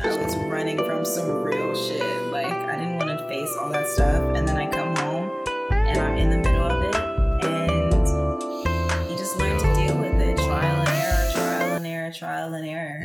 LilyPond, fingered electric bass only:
\new Staff \with { instrumentName = "Fingered electric bass" } { \clef bass \time 4/4 \key c \major \tempo 4 = 61 r1 | c,8. r4 a,,8. b,,8 r16 c,16 r16 ees,16 | d,8 r16 e,8 r16 d,16 d8 r16 d,16 d8 r8. | }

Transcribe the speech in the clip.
I was running from some real shit. Like, I didn't want to face all that stuff. And then I come home and I'm in the middle of it. And you just learn Yo, to deal with it trial wow. and error, trial and error, trial and error.